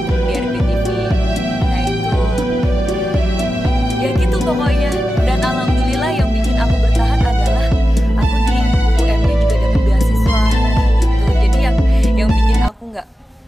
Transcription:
Already playing: A2 E3 F#3 B3 F#4 G4 G5
0.09 F#3 B4, kick
0.22 F#4
0.34 B3, closed hi-hat
0.47 E5
0.60 F#3 D5, kick
0.72 F#4
0.85 F#4 G4, closed hi-hat
1.10 F#3 E5 G5, kick
1.36 B3 E5, closed hi-hat
1.61 B3 F#4 G5, kick
1.86 G4, closed hi-hat
2.00 F#4
2.12 F#3 B4, kick
2.25 F#4
2.38 B3, closed hi-hat
2.50 E5
2.63 F#3 D5, kick
2.75 F#4
2.88 F#4 G4, closed hi-hat
3.14 F#3 E5 G5, kick
3.39 B3 E5, closed hi-hat
3.65 B3 F#4 G5, kick
3.90 G4, closed hi-hat
4.03 F#4
4.08 C5
4.15 F#3 B4, kick
4.28 F#4
4.40 B3, closed hi-hat
4.54 E5
4.66 F#3 D5, kick
4.79 F#4
4.92 F#4 G4, closed hi-hat
5.10 F#5
5.17 F#3 E5 G5, kick
5.42 B3 E5, closed hi-hat
5.68 B3 F#4 G5, kick
5.93 G4, closed hi-hat
6.07 F#4
6.19 A1 A2 A3 E5, kick
6.31 A4
6.44 E3 B3, closed hi-hat
6.57 E5
6.70 B4, kick
6.77 B5
6.82 A4
6.95 E4 B4 G5, closed hi-hat
7.20 B4 F#5 B5, kick
7.46 C5 E5, closed hi-hat
7.71 C4 A4, kick
7.96 A3 B4, closed hi-hat
8.10 A4
8.22 A3 A5, kick
8.35 A4
8.47 B3 F#5, closed hi-hat
8.60 E5
8.73 B4, kick
8.86 A4
8.98 E4 B4 E5, closed hi-hat
9.24 B4 D5 B5, kick
9.49 C5 E5, closed hi-hat
9.75 C4 A4, kick
10.00 A3 B4, closed hi-hat
10.13 A4
10.26 A3 C6, kick
10.39 A4
10.51 B3 A5, closed hi-hat
10.64 E5
10.76 B4, kick
10.89 A4
10.96 A5
11.02 E4 B4 G5, closed hi-hat
11.27 B4 F#5 B5, kick
11.34 E5
11.41 F#5
11.53 C5 E5, closed hi-hat
11.78 C4 A4, kick
12.03 A3 B4, closed hi-hat
12.16 A4
12.29 A3 A5, kick
12.42 A4
12.54 B3 F#5, closed hi-hat

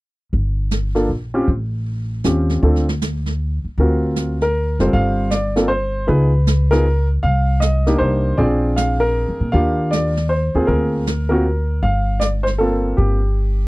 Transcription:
0.33 G1, brush sweep, kick
0.71 snare, hi-hat pedal
0.95 A#3 D4 F4 A4, snare
1.09 A#1
1.34 C4 C#4 F4 G4
1.47 A1, brush sweep, kick
2.24 D#2 C4 C#4 F4 G4, snare, hi-hat pedal
2.49 snare
2.63 D2 C4 D4 F4 A4, brush sweep, kick
2.76 snare
2.89 snare
3.01 snare, hi-hat pedal
3.26 snare
3.65 muted upright bass stroke
3.78 D2 C4 F4 F#4 A#4, brush sweep, kick
4.16 snare, hi-hat pedal
4.41 A#4, snare
4.79 F#1 G3 C4 F4 A4 C5, snare
4.93 G1 F5, brush sweep, kick
5.31 D5, snare, hi-hat pedal
5.56 A#3 C4 F4 A4, snare
5.68 C5
6.07 C#2 B3 D#4 F4 G#4 B4, brush sweep, kick
6.47 snare, hi-hat pedal
6.71 B3 D#4 F4 G#4 A#4, snare
7.23 C2 F5, brush sweep, kick
7.60 D#5, snare, hi-hat pedal
7.86 A#3 D4 D#4 G4, snare
7.98 C2 C5
8.37 A#1 C4 D4 F4 G#4 D5, brush sweep, kick
8.76 F5, snare, hi-hat pedal
9.00 A#4
9.29 F2
9.40 A#2
9.52 D#2 A#3 D4 F4 G4 F5, brush sweep, kick
9.91 D5, snare, hi-hat pedal
10.17 snare
10.29 C5
10.55 D#2 A#3 C4 F4 G#4
10.67 D2 A#4, brush sweep, kick
11.06 snare, hi-hat pedal
11.29 A#3 C4 F4 F#4 A#4
11.83 G1 F5, brush sweep, kick
12.20 D5, snare, hi-hat pedal
12.43 C5, snare
12.58 A#3 C4 F4 A4
12.97 G1 G4, brush sweep, kick

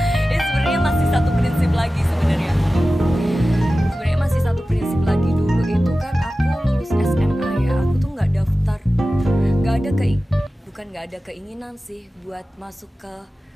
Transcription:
Already playing: F5
0.14 G#1 D#5
0.40 G5
0.54 C2
0.65 G3 C4 F4 C5 F5
0.80 F#1
0.92 F1 F3 A#3 D#4 G#4
1.32 A#1
1.45 muted fingered electric bass stroke
1.58 F2
1.71 F1
1.96 F1
2.10 muted fingered electric bass stroke
2.22 D#2
2.49 G1 G#5
2.74 F1 F3 A#3 D#4 F4 D#5
2.99 F1 F3 A#3 D#4 G#4
3.27 muted fingered electric bass stroke
3.40 A#1
3.53 G#5
3.61 A#5
3.67 D#2 G#5
3.78 F1 G5
3.92 F5
4.05 F1 D#5
4.18 D5
4.31 F1 C5
4.45 A#4
4.57 G#4
4.69 G#1 F4
4.81 F3 A#3 D#4 G4, muted fingered electric bass stroke
4.95 F1
5.07 F1 F3 A#3 D#4 G#4
5.47 A#1 A#5
5.60 G#5, muted fingered electric bass stroke
5.73 F2 C5
5.86 F1 D#5
6.01 G5
6.12 F1 G#5
6.22 A#5, muted fingered electric bass stroke
6.30 G#5
6.39 D#2 G5
6.52 D#5
6.64 C2 D5
6.81 F4
6.90 F2 F3 A#3 D#4 F4 G#4
7.04 D2 C5
7.17 G1 G3 C4 F4 A#4
7.30 C5
7.42 D5, muted fingered electric bass stroke
7.56 C2 B4
7.70 C5
7.82 F1 F4
7.95 G1
8.09 muted fingered electric bass stroke
8.21 G1
8.47 G1
8.86 A#1
8.98 G3 C4 F4 G4, muted fingered electric bass stroke
9.12 G1
9.25 G1 G3 C4 F4 A#4
9.65 C2
9.78 muted fingered electric bass stroke
9.91 G2
10.04 G1
10.31 G1 D5

